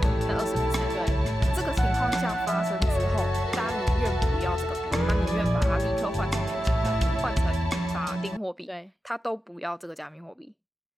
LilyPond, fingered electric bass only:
\new Staff \with { instrumentName = "Fingered electric bass" } { \clef bass \time 4/4 \key a \mixolydian \tempo 4 = 86 a,,8 r16 b,,8 r16 cis,16 a,16 r8 a,,8 r4 | fis,,4 r8 e,,4~ e,,16 r16 e,,8 r16 ais,,16 | a,,8 r16 g,,8 r16 a,,16 a,16 r8 e,8 r4 | }